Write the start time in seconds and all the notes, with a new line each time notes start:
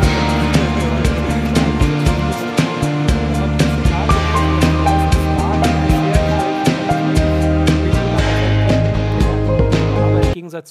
Already playing: A#4
0.01 D2 D3 F3 A#3 D4 F4 A#4 D5 F5 D6, kick, crash, shaker
0.17 snare
0.28 A#3 D4 F4, shaker
0.53 D3 F3 A#3 D4 F4 A#4 D5 G#5, snare, ride bell, shaker
0.78 A#3 D4 F4, shaker
1.04 D2 F3 A#3 D4 F4 A#4 D5 F5, kick, ride bell, shaker
1.29 D2 D4 F4 A#4 D5 F5, shaker
1.33 A#3
1.44 snare
1.55 D3 F3 A#3 D4 F4 A#4 D5 F5, snare, ride bell, shaker
1.80 D3 A#3 D4 F4, kick, snare, shaker
2.05 D2 D3 F3 A#3 D4 F4 A#4 D5 F5, kick, ride bell, shaker
2.31 A#3 D4 F4, shaker
2.57 D3 F3 A#3 D4 F4 A#4 D5 G#5, snare, ride bell, shaker
2.82 D3 A#3 D4 F4, shaker
3.08 D2 F3 A#3 D4 F4 A#4 D5 F5, kick, ride bell, shaker
3.34 A#3 D4 F4 A#4 D5 F5, shaker
3.59 D3 F3 A#3 D4 F4 A#4 D5 F5, snare, ride bell, shaker
3.85 D2 D3 A#3 D4 F4, kick, shaker
4.09 D#2 D#3 G3 C4 D#4 G4 C5 D#5 G5 D6 D#6, kick, crash, shaker
4.24 snare
4.34 D#4 G4 C6, shaker
4.39 C4
4.61 D#3 C4 D#4 G4 C5 D#5 G5, snare, ride bell, shaker
4.86 C4 D#4 G4 G5, shaker
5.12 D#2 D#3 C4 D#4 G4 C5 D#5 G5, kick, ride bell, shaker
5.38 D#2 C4 D#4 G4 C5 D#5 A#5, shaker
5.52 snare
5.62 D#3 C4 D#4 G4 C5 D#5 F5, snare, ride bell, shaker
5.66 G4
5.89 D#3 G3 C4 D#4 G4, kick, snare, shaker
6.12 D#2 D#3 G3 C4 D#4 G4 C5 D#5 G5 F6, kick, ride bell, shaker
6.17 G4
6.29 G#5, snare
6.38 C4 D#4 G4 G5, shaker
6.64 D#3 C4 D#4 G4 C5 D#5 G5, snare, ride bell, shaker
6.89 D#3 D#4 G4 F5, shaker
6.93 C4
7.15 D#2 D#3 C4 D#4 G4 C5 D#5 G5, kick, ride bell, shaker
7.41 C4 D#4 G4 C5 D#5 G5, shaker
7.66 D#3 C4 D#4 G4 C5 D#5 G5, snare, ride bell, shaker
7.91 A#1 D#3 G3 C4 D#4 G4, kick, snare, shaker
8.16 G#1 G#2 D#3 G#3 C4 D#4 G#4 C5, kick, crash
8.43 G#2 D#3 G#3 C4 D#4 G#4
8.65 G#2 G#3 C4 D5 D#5, closed hi-hat
8.69 D#3 D#4 G#4, snare
8.83 snare
8.94 G#1 G#2 D#3 G#3 C4 D#4 G#4
9.20 G#1 G#2 D#3 G#3 C4 D#4 G#4, kick, closed hi-hat
9.45 G#2 D#3 G#3 C4 D#4 G#4 C5
9.59 G#1 A#4, kick
9.70 G#2 D#3 G#3 C4 D#4 G#4, snare, closed hi-hat
9.96 G#2 D#3 G#3 C4 D#4 G#4 C5
10.22 F1 F2 C3 F3 G#3 C4 F4 G#4, kick, closed hi-hat